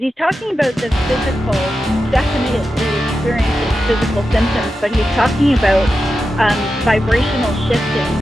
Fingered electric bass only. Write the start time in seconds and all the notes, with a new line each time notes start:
0.92 D1
1.22 D1
1.53 C2
1.84 D1
2.15 G1
2.47 D1
2.77 D2
3.07 D1
3.39 D1
3.70 G#1
4.01 D1
4.32 D1
4.63 muted fingered electric bass stroke
4.95 F1
5.24 D1
5.56 G#1
5.87 D1
6.18 D1
6.49 C2
6.81 D1
7.12 G1
7.42 D1
7.73 D2
8.05 D1